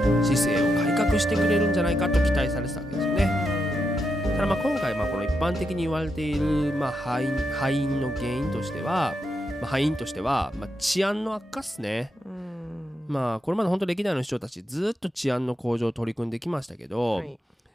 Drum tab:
HH |xxxxxxxx|xxxxxxxx|xxxxxxxx|xxxxxxxx|
SD |--r--r--|r---r--r|--r--r--|r---r--r|
BD |o---o--o|o---o--o|o--oo--o|o---o--o|

HH |xxxxxxxx|xxxxxxxx|xxxxxxxx|
SD |--r--r--|r---r--r|--r--r--|
BD |o---o--o|o---o--o|o--oo--o|